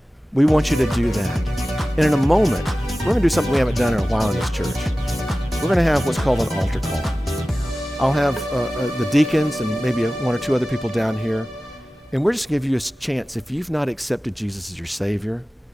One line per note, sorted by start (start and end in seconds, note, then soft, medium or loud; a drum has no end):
0.48 0.55 B2 loud
0.48 0.63 D3 medium
0.48 0.63 F#3 medium
0.48 0.63 B3 medium
0.48 0.63 F#4 medium
0.48 0.63 D5 medium
0.48 0.63 F#5 loud
0.48 kick loud
0.48 closed hi-hat medium
0.48 shekere medium
0.59 shekere soft
0.70 0.77 B1 medium
0.70 0.77 F#3 medium
0.70 0.93 B4 medium
0.70 0.93 D5 loud
0.70 open hi-hat loud
0.70 shekere medium
0.81 0.88 B1 medium
0.81 0.88 B2 medium
0.81 0.96 D3 medium
0.81 0.96 F#3 medium
0.81 0.96 B3 medium
0.81 0.96 F#4 medium
0.81 closed hi-hat medium
0.81 shekere soft
0.92 0.99 B3 loud
0.92 kick loud
0.92 clap loud
0.92 closed hi-hat medium
0.92 shekere medium
1.03 1.13 B2 loud
1.03 1.18 D3 medium
1.03 1.18 F#3 medium
1.03 1.18 B3 medium
1.03 1.18 F#4 medium
1.03 1.18 A#4 medium
1.03 1.18 C#5 medium
1.13 1.21 B1 medium
1.13 1.21 B2 loud
1.13 open hi-hat loud
1.13 shekere loud
1.25 1.32 B1 medium
1.25 1.40 D3 medium
1.25 1.40 F#3 medium
1.25 1.40 B3 medium
1.25 1.40 F#4 medium
1.25 1.40 D5 medium
1.25 1.40 F#5 medium
1.25 closed hi-hat medium
1.25 shekere soft
1.36 1.43 F#3 medium
1.36 kick loud
1.36 closed hi-hat medium
1.36 shekere soft
1.47 1.54 B1 medium
1.47 1.53 B2 medium
1.47 1.62 D5 medium
1.47 1.62 F#5 medium
1.57 1.65 B1 medium
1.57 1.73 D3 medium
1.57 1.73 F#3 medium
1.57 1.73 B3 medium
1.57 1.64 B3 loud
1.57 1.73 F#4 medium
1.57 open hi-hat loud
1.57 shekere loud
1.68 1.76 B1 medium
1.68 1.79 B2 loud
1.68 1.92 D5 medium
1.68 1.92 F#5 loud
1.68 closed hi-hat medium
1.68 shekere soft
1.79 1.86 B2 loud
1.79 1.95 D3 medium
1.79 1.95 F#3 medium
1.79 1.95 B3 medium
1.79 1.95 F#4 medium
1.79 kick loud
1.79 clap loud
1.79 closed hi-hat medium
1.79 shekere medium
2.01 2.09 B1 loud
2.01 2.17 D3 medium
2.01 2.17 F#3 medium
2.01 2.08 F#3 medium
2.01 2.17 B3 medium
2.01 2.17 F#4 medium
2.01 2.24 D5 medium
2.01 2.24 F#5 loud
2.01 open hi-hat loud
2.01 shekere medium
2.12 2.20 B1 medium
2.12 2.19 B2 medium
2.12 closed hi-hat medium
2.12 shekere soft
2.23 2.38 D3 medium
2.23 2.38 G3 medium
2.23 2.38 B3 medium
2.23 2.30 B3 loud
2.23 2.38 G4 medium
2.23 kick loud
2.23 closed hi-hat medium
2.23 shekere soft
2.34 2.45 B2 loud
2.34 2.57 D5 medium
2.34 2.57 F#5 loud
2.34 shekere soft
2.45 2.52 G1 loud
2.45 2.52 B2 loud
2.45 open hi-hat loud
2.45 shekere medium
2.56 2.63 G1 medium
2.56 2.71 D3 medium
2.56 2.71 G3 medium
2.56 2.71 B3 medium
2.56 2.71 G4 medium
2.56 closed hi-hat medium
2.56 shekere soft
2.67 2.74 G3 medium
2.67 2.90 B4 medium
2.67 2.90 G5 medium
2.67 kick loud
2.67 clap loud
2.67 closed hi-hat medium
2.67 shekere soft
2.78 2.85 B2 medium
2.78 2.93 D3 medium
2.78 2.93 G3 medium
2.78 2.93 B3 medium
2.78 2.93 G4 medium
2.89 2.96 G1 medium
2.89 2.96 B3 loud
2.89 open hi-hat loud
2.89 shekere loud
3.00 3.07 G1 medium
3.00 3.10 B2 loud
3.00 3.15 D3 medium
3.00 3.15 G3 medium
3.00 3.15 B3 medium
3.00 3.15 G4 medium
3.00 3.23 G5 medium
3.00 3.23 A#5 loud
3.00 closed hi-hat medium
3.00 shekere soft
3.11 kick loud
3.11 closed hi-hat medium
3.11 shekere medium
3.22 3.29 G1 medium
3.33 3.40 G1 loud
3.33 3.48 D3 medium
3.33 3.48 G3 medium
3.33 3.40 G3 medium
3.33 3.48 B3 medium
3.33 3.48 G4 medium
3.33 3.63 B4 medium
3.33 3.63 G5 loud
3.33 open hi-hat loud
3.33 shekere loud
3.43 3.51 G1 medium
3.43 3.51 B2 medium
3.43 closed hi-hat medium
3.43 shekere soft
3.54 3.70 D3 medium
3.54 3.70 G3 medium
3.54 3.70 B3 medium
3.54 3.62 B3 loud
3.54 3.70 G4 medium
3.54 kick loud
3.54 clap loud
3.54 closed hi-hat medium
3.54 shekere medium
3.66 3.76 B2 loud
3.76 3.84 G1 loud
3.76 3.83 B2 loud
3.76 3.92 D3 medium
3.76 3.92 G3 medium
3.76 3.92 B3 medium
3.76 3.92 G4 medium
3.76 3.92 D5 medium
3.76 3.92 F#5 medium
3.76 open hi-hat loud
3.76 shekere loud
3.87 3.95 G1 medium
3.87 closed hi-hat medium
3.87 shekere soft
3.98 4.14 D3 medium
3.98 4.14 F#3 medium
3.98 4.05 F#3 medium
3.98 4.14 B3 medium
3.98 4.14 F#4 medium
3.98 4.14 D5 medium
3.98 4.14 F#5 loud
3.98 kick loud
3.98 closed hi-hat medium
3.98 shekere medium
4.09 4.16 B2 medium
4.09 shekere soft
4.20 4.28 B1 medium
4.20 4.27 B3 loud
4.20 4.43 B4 medium
4.20 4.43 D5 loud
4.20 open hi-hat loud
4.20 shekere loud
4.31 4.39 B1 medium
4.31 4.42 B2 loud
4.31 4.46 D3 medium
4.31 4.46 F#3 medium
4.31 4.46 B3 medium
4.31 4.46 F#4 medium
4.31 closed hi-hat medium
4.31 shekere soft
4.42 4.49 B2 loud
4.42 kick loud
4.42 clap loud
4.42 closed hi-hat medium
4.42 shekere medium
4.53 4.68 D3 medium
4.53 4.69 F#3 medium
4.53 4.68 B3 medium
4.53 4.68 F#4 medium
4.53 4.69 A#4 medium
4.53 4.69 C#5 medium
4.64 4.71 B1 loud
4.64 4.71 F#3 medium
4.64 open hi-hat loud
4.64 shekere medium
4.74 4.82 B1 medium
4.74 4.82 B2 medium
4.74 4.90 D3 medium
4.74 4.90 F#3 medium
4.74 4.90 B3 medium
4.74 4.90 F#4 medium
4.74 4.90 D5 medium
4.74 4.90 F#5 medium
4.74 closed hi-hat medium
4.74 shekere soft
4.86 4.93 B3 loud
4.86 kick loud
4.86 closed hi-hat medium
4.86 shekere medium
4.97 5.04 B1 medium
4.97 5.07 B2 loud
4.97 5.12 D5 medium
4.97 5.12 F#5 medium
5.08 5.15 B1 loud
5.08 5.15 B2 loud
5.08 5.23 D3 medium
5.08 5.23 F#3 medium
5.08 5.23 B3 medium
5.08 5.23 F#4 medium
5.08 open hi-hat loud
5.08 shekere loud
5.19 5.26 B1 medium
5.19 5.42 D5 medium
5.19 5.42 F#5 loud
5.19 closed hi-hat medium
5.19 shekere soft
5.30 5.45 D3 medium
5.30 5.45 F#3 medium
5.30 5.37 F#3 medium
5.30 5.45 B3 medium
5.30 5.45 F#4 medium
5.30 kick loud
5.30 clap loud
5.30 closed hi-hat medium
5.30 shekere medium
5.41 5.48 B2 medium
5.52 5.59 B1 loud
5.52 5.67 D3 medium
5.52 5.67 F#3 medium
5.52 5.67 B3 medium
5.52 5.59 B3 loud
5.52 5.67 F#4 medium
5.52 5.75 D5 medium
5.52 5.75 F#5 loud
5.52 open hi-hat loud
5.52 shekere medium
5.63 5.70 B1 medium
5.63 5.73 B2 loud
5.63 closed hi-hat medium
5.63 shekere soft
5.73 5.80 B2 loud
5.73 5.89 D3 medium
5.73 5.89 G3 medium
5.73 5.89 B3 medium
5.73 5.89 E4 medium
5.73 kick loud
5.73 closed hi-hat medium
5.73 shekere medium
5.84 6.08 D5 medium
5.84 6.08 F#5 loud
5.84 shekere soft
5.96 6.03 E2 medium
5.96 6.02 E3 medium
5.96 open hi-hat loud
5.96 shekere medium
6.06 6.14 E2 medium
6.06 6.13 B2 medium
6.06 6.22 D3 medium
6.06 6.22 G3 medium
6.06 6.22 B3 medium
6.06 6.22 E4 medium
6.06 closed hi-hat medium
6.06 shekere soft
6.17 6.24 G3 loud
6.17 6.41 E5 medium
6.17 6.41 G5 loud
6.17 kick loud
6.17 clap loud
6.17 closed hi-hat medium
6.17 shekere medium
6.28 6.39 B2 loud
6.28 6.44 D3 medium
6.28 6.44 G3 medium
6.28 6.44 B3 medium
6.28 6.44 E4 medium
6.39 6.47 E2 medium
6.39 6.46 B2 loud
6.39 open hi-hat loud
6.39 shekere medium
6.50 6.58 E2 medium
6.50 6.65 D3 medium
6.50 6.65 G3 medium
6.50 6.65 B3 medium
6.50 6.65 E4 medium
6.50 6.73 G5 medium
6.50 6.73 B5 loud
6.50 closed hi-hat medium
6.50 shekere soft
6.61 6.68 E3 medium
6.61 kick loud
6.61 closed hi-hat medium
6.61 shekere medium
6.72 6.79 B1 medium
6.72 6.79 B2 medium
6.83 6.90 E2 medium
6.83 6.90 B2 medium
6.83 6.98 D3 medium
6.83 6.98 G3 medium
6.83 6.98 B3 medium
6.83 6.98 E4 medium
6.83 7.14 E5 medium
6.83 7.14 G5 loud
6.83 open hi-hat loud
6.83 shekere medium
6.94 7.01 E1 medium
6.94 6.98 E3 loud
6.94 closed hi-hat medium
6.94 shekere soft
7.05 7.20 D3 medium
7.05 7.20 G3 medium
7.05 7.20 B3 medium
7.05 7.12 B3 medium
7.05 7.20 E4 medium
7.05 kick loud
7.05 clap loud
7.05 closed hi-hat medium
7.05 shekere medium
7.27 7.34 E2 loud
7.27 7.42 D3 medium
7.27 7.34 D3 medium
7.27 7.42 G3 medium
7.27 7.42 B3 medium
7.27 7.42 E4 medium
7.27 7.42 G4 medium
7.27 7.42 E5 medium
7.27 open hi-hat loud
7.27 shekere medium
7.38 7.45 E2 medium
7.38 7.45 B2 medium
7.38 closed hi-hat medium
7.38 shekere soft
7.49 8.76 B1 loud
7.49 7.69 B2 loud
7.49 11.75 D3 medium
7.49 11.75 F#3 medium
7.49 11.75 B3 medium
7.49 11.75 F#4 medium
7.49 11.75 D5 loud
7.49 kick loud
7.49 crash medium
8.37 cross-stick medium